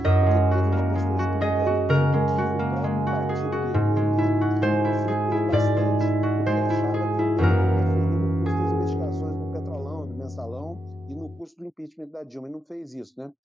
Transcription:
\new Staff \with { instrumentName = "Harp" } { \time 4/4 \key fis \mixolydian \tempo 4 = 64 << { <cis'' dis''>4. dis''8 ais'2 | r4 bis'4 d''4 bis'4 | ais'4 gis'2. | } \\ { <fis, fis cis' fis'>16 gis16 fis'16 ais16 gis16 fis'16 gis'16 fis'16 cis16 gis16 fis'16 ais16 gis16 fis'16 gis'16 fis'16 | gis,16 gis16 e'16 fis'16 gis16 e'16 gis'16 e'16 gis,16 gis16 e'16 fis'16 gis16 e'16 gis'16 e'16 | <fis, e ais fis'>1 | } >> }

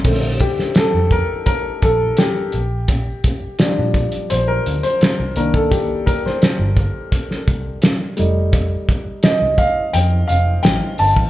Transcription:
<<
  \new Staff \with { instrumentName = "Grand piano" } { \time 4/4 \key bes \major \tempo 4 = 85 r8 g'8 a'8 bes'8 bes'8 a'8 g'4~ | g'4. r8 c''16 bes'8 c''8. bes'16 a'16 | g'8 bes'16 c''4 r2 r16 | r4 ees''8 f''8 g''8 f''8 g''8 a''8 | }
  \new Staff \with { instrumentName = "Grand piano" } { \time 4/4 \key bes \major <d a c'>8 r2. r8 | r4 <f g d'>4. r4 <ees bes d'>8 | r2. r8 <g a ees'>8 | r1 | }
  \new Staff \with { instrumentName = "Fingered electric bass" } { \clef bass \time 4/4 \key bes \major bes,,8. r8 f,8 r8. bes,,8 r8 bes,,8~ | bes,,8 r8. bes,8 r16 bes,,8 d,16 r8 c,16 c,8~ | c,8. r8 g,,8 r8. c,8 r8 f,,8~ | f,,8 r8. c,8 r16 f,8 f,,8 a,,16 r16 g,,16 a,,16 | }
  \new DrumStaff \with { instrumentName = "Drums" } \drummode { \time 4/4 <cymc bd>8 <hh bd>16 sn16 <hh sn>8 <hh bd>8 <hh bd>8 <hh bd>8 <hh sn>8 hh8 | <hh bd>8 <hh bd>8 <hh sn>8 <hh bd>16 hh16 hh8 hh16 hh16 <hh sn>8 hh16 bd16 | <hh bd>8 <hh bd>16 sn16 <hh sn>8 <hh bd>8 <hh bd>16 sn16 <hh bd>8 <hh sn>8 hh8 | <hh bd>8 <hh bd>8 <hh sn>8 <hh bd>8 hh8 hh8 <hh sn>8 hho16 bd16 | }
>>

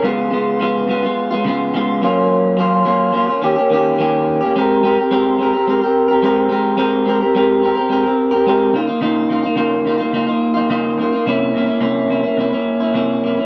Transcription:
\new Staff \with { instrumentName = "Clean electric guitar" } { \time 4/4 \key aes \major \tempo 4 = 107 <des aes ces' f'>8 <des aes ces' f'>8 <des aes ces' f'>8 <des aes ces' f'>16 <aes ces' f'>8 <aes ces' f'>16 <des aes ces' f'>8 <des aes ces' f'>8 <ges bes des' f'>8~ | <ges bes des' f'>8 <ges bes des' f'>8 <ges bes des' f'>8 <ges bes des' f'>16 <bes des' f'>16 <ees bes des' g'>16 <bes des' g'>16 <ees bes des' g'>8 <ees bes des' g'>8. <bes des' g'>16 | <aes c' g' bes'>8 <aes c' g' bes'>16 <c' g' bes'>16 <aes c' g' bes'>8 <aes c' g' bes'>16 <c' g' bes'>16 <aes c' g' bes'>16 <c' g' bes'>8 <c' g' bes'>16 <aes c' g' bes'>8 <aes c' g' bes'>8 | <aes c' g' bes'>8 <aes c' g' bes'>16 <c' g' bes'>16 <aes c' g' bes'>8 <aes c' g' bes'>16 <c' g' bes'>16 <aes c' g' bes'>16 <c' g' bes'>8 <c' g' bes'>16 <aes c' g' bes'>8 <des bes ees' f'>16 <bes ees' f'>16 |
<des bes ees' f'>8 <des bes ees' f'>16 <bes ees' f'>16 <des bes ees' f'>8 <des bes ees' f'>16 <bes ees' f'>16 <des bes ees' f'>16 <bes ees' f'>8 <bes ees' f'>16 <des bes ees' f'>8 <des bes ees' f'>16 <bes ees' f'>16 | <c bes des' e'>8 <c bes des' e'>16 <bes des' e'>16 <c bes des' e'>8 <c bes des' e'>16 <bes des' e'>16 <c bes des' e'>16 <bes des' e'>8 <bes des' e'>16 <c bes des' e'>8 <c bes des' e'>16 <bes des' e'>16 | }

